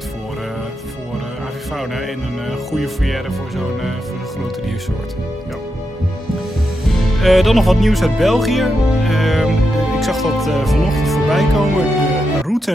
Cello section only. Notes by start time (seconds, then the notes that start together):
0.02 C#2
0.29 C#2
0.56 C#2
0.84 C#2
1.12 C#2
1.38 C#2
1.65 C#2
1.92 C#2
2.20 C#2
2.46 C#2
2.73 C#2
2.99 F#2
3.25 F#2
3.51 F#2
3.80 F#2
4.07 F#2
4.34 F#2
4.62 F#2
4.88 E2
5.17 E2
5.45 E2
5.73 E2
6.00 E2
6.28 E2
6.56 E2
6.84 A2
7.39 A2
7.94 A2
8.77 A2
9.32 A2
9.85 A2
10.67 D3
11.21 D3
11.75 D3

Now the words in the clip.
voor, voor avifauna en een goede foyer voor zo'n voor zo'n grote diersoort. Uh, dan nog wat nieuws uit België. Uh, de, ik zag dat uh, vanochtend voorbij komen. De route